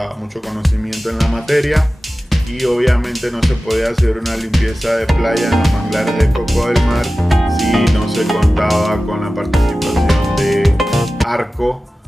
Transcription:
0.65 kick loud
0.65 closed hi-hat medium
0.93 open hi-hat loud
1.20 kick loud
1.20 snare loud
1.20 closed hi-hat medium
1.48 open hi-hat medium
1.63 closed hi-hat soft
1.76 kick loud
1.76 closed hi-hat medium
2.04 open hi-hat medium
2.19 closed hi-hat soft
2.32 kick loud
2.32 snare loud
2.32 closed hi-hat medium
2.47 closed hi-hat soft
2.60 open hi-hat medium
2.87 kick loud
2.87 closed hi-hat medium
3.15 open hi-hat loud
3.43 kick loud
3.43 snare loud
3.43 closed hi-hat medium
3.71 open hi-hat medium
3.86 closed hi-hat soft
3.98 kick loud
3.98 closed hi-hat medium
4.26 open hi-hat loud
4.41 closed hi-hat soft
4.54 kick loud
4.54 snare loud
4.54 closed hi-hat medium
4.68 closed hi-hat soft
4.81 open hi-hat medium
5.09 5.21 D2 medium
5.09 5.48 F3 medium
5.09 5.48 A#3 medium
5.09 5.48 C4 medium
5.09 5.24 D4 loud
5.09 5.48 D4 medium
5.09 5.49 G#4 loud
5.09 5.24 G#4 medium
5.09 5.24 A#4 loud
5.09 kick loud
5.09 closed hi-hat medium
5.37 muted clean electric guitar stroke soft
5.37 open hi-hat loud
5.51 5.62 F2 medium
5.51 7.28 F3 medium
5.51 7.28 A#3 medium
5.51 7.29 C4 medium
5.51 5.65 D4 medium
5.51 7.29 D4 medium
5.51 5.65 G#4 medium
5.51 5.65 A#4 medium
5.51 7.29 G5 medium
5.64 kick loud
5.64 snare loud
5.64 closed hi-hat medium
5.80 muted clean electric guitar stroke soft
5.92 open hi-hat medium
6.07 6.21 D4 medium
6.07 6.21 G#4 medium
6.07 6.21 A#4 medium
6.07 closed hi-hat soft
6.20 6.32 C2 medium
6.20 kick loud
6.20 closed hi-hat medium
6.35 muted clean electric guitar stroke loud
6.48 6.60 D1 medium
6.48 muted clean electric guitar stroke soft
6.48 open hi-hat loud
6.63 closed hi-hat soft
6.76 6.97 D4 medium
6.76 6.97 G#4 medium
6.76 6.97 A#4 medium
6.76 kick loud
6.76 snare loud
6.76 closed hi-hat medium
6.90 7.01 C2 medium
6.90 closed hi-hat soft
7.04 open hi-hat medium
7.18 7.40 F2 medium
7.18 muted clean electric guitar stroke soft
7.31 7.71 F3 medium
7.31 7.71 G#3 medium
7.31 7.71 C4 medium
7.31 7.46 D#4 loud
7.31 7.71 D#4 medium
7.31 7.46 F4 medium
7.31 7.46 G#4 loud
7.31 7.71 G5 loud
7.31 kick loud
7.31 closed hi-hat medium
7.46 7.57 D#2 medium
7.59 muted clean electric guitar stroke soft
7.59 open hi-hat loud
7.73 7.84 G#2 medium
7.73 9.50 F3 medium
7.73 9.51 G#3 medium
7.73 9.51 C4 medium
7.73 7.87 D#4 medium
7.73 9.51 D#4 medium
7.73 7.87 F4 medium
7.73 9.51 F4 medium
7.73 7.87 G#4 medium
7.87 kick loud
7.87 snare loud
7.87 closed hi-hat medium
8.02 muted clean electric guitar stroke soft
8.02 closed hi-hat soft
8.15 open hi-hat medium
8.29 8.43 D#4 medium
8.29 8.43 F4 medium
8.29 8.43 G#4 medium
8.29 closed hi-hat soft
8.42 8.72 D#2 medium
8.42 kick loud
8.42 closed hi-hat medium
8.57 muted clean electric guitar stroke loud
8.70 8.82 F2 loud
8.70 muted clean electric guitar stroke soft
8.70 open hi-hat loud
8.85 closed hi-hat soft
9.54 9.65 A#1 medium
9.54 9.93 F3 medium
9.54 9.93 A#3 medium
9.54 9.93 C4 medium
9.54 9.68 D4 medium
9.54 9.93 D4 medium
9.54 9.68 G#4 medium
9.54 9.93 G#4 medium
9.54 9.69 A#4 medium
9.54 kick loud
9.54 closed hi-hat medium
9.69 closed hi-hat soft
9.81 muted clean electric guitar stroke soft
9.81 open hi-hat loud
9.81 high conga medium
9.95 10.07 D2 medium
9.95 11.24 F3 medium
9.95 11.24 A#3 medium
9.95 11.24 C4 medium
9.95 11.24 D4 medium
9.95 11.24 G5 medium
9.95 muted clean electric guitar stroke medium
10.09 10.37 D4 medium
10.09 10.37 G#4 medium
10.09 10.37 C5 medium
10.09 kick loud
10.09 snare loud
10.09 closed hi-hat medium
10.24 closed hi-hat soft
10.24 high conga medium
10.37 open hi-hat medium
10.37 low conga medium
10.52 closed hi-hat medium
10.65 10.77 G#1 medium
10.65 muted clean electric guitar stroke soft
10.65 kick loud
10.65 closed hi-hat medium
10.80 11.00 D4 loud
10.80 11.00 G#4 medium
10.80 11.00 C5 loud
10.80 closed hi-hat soft
10.92 11.04 A#2 loud
10.92 open hi-hat medium
10.92 low conga medium
11.08 closed hi-hat medium
11.20 11.24 D4 medium
11.20 11.24 G#4 medium
11.20 11.24 A#4 medium
11.20 kick loud
11.20 snare loud
11.20 closed hi-hat medium

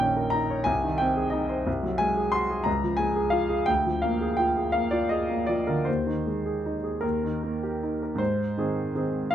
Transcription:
0.00 0.63 A#1 medium
0.00 0.68 D#3 soft
0.00 0.26 C#4 soft
0.00 0.32 G5 medium
0.17 0.43 A#4 soft
0.30 0.60 D#4 medium
0.30 0.65 A#5 medium
0.50 0.67 C#5 medium
0.64 1.64 C2 medium
0.64 0.99 G#5 medium
0.84 1.10 D#3 soft
0.98 1.27 C4 medium
0.98 1.32 G5 medium
1.16 1.43 G#4 soft
1.30 1.60 D#4 soft
1.30 1.65 D#5 medium
1.49 1.67 C5 medium
1.67 2.64 C2 medium
1.83 2.10 F#3 soft
1.98 2.27 G#3 soft
1.98 2.33 G#5 medium
2.17 2.44 G#4 soft
2.32 2.61 F#4 medium
2.32 2.66 C6 medium
2.50 2.67 G#4 medium
2.64 3.65 C#2 medium
2.64 2.99 A#5 medium
2.83 3.10 F3 soft
2.97 3.27 G#3 soft
2.97 3.32 G#5 medium
3.16 3.44 G#4 soft
3.30 3.61 F4 soft
3.30 3.67 F5 medium
3.49 3.68 G#4 medium
3.66 5.83 D2 medium
3.66 4.03 G5 medium
3.86 4.15 F3 soft
4.02 4.32 A#3 soft
4.02 4.38 F5 medium
4.21 4.50 G#4 soft
4.37 4.68 F4 soft
4.37 4.74 G5 medium
4.57 4.86 G#4 soft
4.72 5.04 A#3 soft
4.72 4.92 F5 medium
4.91 5.23 F4 soft
4.91 5.11 D5 medium
5.09 5.41 G#4 soft
5.09 5.48 D#5 medium
5.30 5.60 A#3 soft
5.46 5.80 F3 soft
5.46 5.67 D5 medium
5.67 5.88 D3 soft
5.67 5.87 A#4 medium
5.85 6.99 D#2 medium
5.85 7.80 C5 medium
6.06 6.37 D#3 soft
6.27 6.57 G#3 soft
6.46 6.76 G#4 soft
6.66 6.96 D#4 soft
6.84 7.03 G#4 soft
7.01 8.16 D#2 medium
7.01 8.01 A#4 medium
7.23 7.54 D#3 soft
7.43 7.74 A#3 soft
7.63 7.94 G4 soft
7.83 8.13 D#4 soft
8.03 8.21 A#4 soft
8.15 8.54 G#2 medium
8.15 9.32 C5 medium
8.58 8.91 D#3 soft
8.58 8.92 C4 soft
8.58 8.92 G#4 soft
8.95 9.29 D#3 soft
8.95 9.29 C4 soft
8.95 9.29 G#4 soft
9.31 9.35 F5 medium

